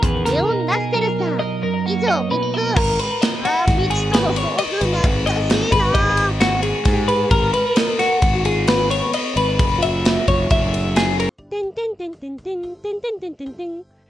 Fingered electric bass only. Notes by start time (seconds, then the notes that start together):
0.03 E2
2.76 G#1
3.67 G#1
4.81 G#1
5.04 G#1
5.72 G#1
5.95 G#1
6.85 G#2
7.31 G#1
8.22 G#1
9.36 G#1
9.59 F#1
10.28 F#1
10.51 F#1